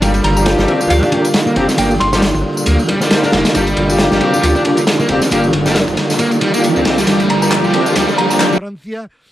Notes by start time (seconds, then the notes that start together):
0.02 G1 D3 G3 A#3 D4 F4 G4, kick, ride, tambourine, riser
0.14 ride, tambourine
0.24 G1 A#5, ride
0.36 A#3 D4 F4 G4 A#5, tambourine
0.46 snare, ride, tambourine
0.58 G1 G3, snare, tambourine
0.68 C4, ride
0.81 F4, tambourine
0.90 D2 F5, ride, tambourine
1.03 D4, kick, tambourine
1.12 A#3 D4 F4 G4, kick, ride
1.24 ride, tambourine
1.34 snare, ride, tambourine
1.47 A#3, tambourine
1.56 F1 A#3 C4 D4 F4 G4, kick, ride
1.69 snare, tambourine
1.78 G1 A#3 D4 F4 G4 G5, ride, tambourine
1.91 tambourine
2.00 G1 C6, kick, ride
2.13 G3 A#3 D4 F4 G4 C6, snare, tambourine
2.22 snare, ride, tambourine
2.35 G1, kick, tambourine
2.57 tambourine
2.66 D2 A#3, ride, tambourine
2.79 tambourine
2.88 G3, kick, ride
3.01 G3, snare, tambourine
3.10 A#3 D4 F4 C5, snare, ride, tambourine
3.23 A#3 D4 F4 A#4, snare, tambourine
3.32 F1 A#3, snare, ride
3.45 snare, ride, tambourine
3.55 G1 G3 A#3 D4 F4 G4, kick, ride, tambourine
3.67 ride, tambourine
3.77 G1, ride
3.89 A#3 D4 F4 G4, tambourine
3.99 snare, ride, tambourine
4.11 G1 G3, snare, tambourine
4.21 C4, ride
4.34 F4, tambourine
4.43 D2, ride, tambourine
4.55 D4, kick, tambourine
4.65 A#3 D4 F4 G4, kick, ride
4.77 ride, tambourine
4.87 snare, ride, tambourine
5.00 A#3, tambourine
5.09 F1 A#3 C4 D4 F4 G4, kick, ride
5.21 snare, tambourine
5.31 G1 A#3 D4 F4 G4, ride, tambourine
5.44 tambourine
5.53 G1, kick, ride
5.66 G3 A#3 D4 F4 G4, snare, tambourine
5.75 snare, ride, tambourine
5.88 G1, kick, tambourine
5.97 snare, ride
6.10 snare, tambourine
6.19 A#3, kick, ride, tambourine
6.31 ride, tambourine
6.41 G3, kick, ride
6.54 A#3 D4 F4 G4, ride, tambourine
6.63 ride, tambourine
6.76 D2 C4, tambourine
6.85 C2 A#3 C4 D4 F4 G4, snare, ride
6.97 G3, snare, tambourine
7.07 G1 G3 A#3 D4 F4 G4, snare, ride, tambourine
7.20 ride, tambourine
7.30 G1 A#5, ride
7.42 A#3 D4 F4 G4 A#5, tambourine
7.52 snare, clap, ride, tambourine
7.64 G1 G3, tambourine
7.74 C4, ride
7.86 F4, tambourine
7.95 D2 G3 A#3 D4 F4 G4, snare, ride, tambourine
8.08 tambourine
8.18 A#5, ride
8.30 A#3 D4 F4 G4 A#5, ride, tambourine
8.40 snare, clap, ride, tambourine
8.53 G3, tambourine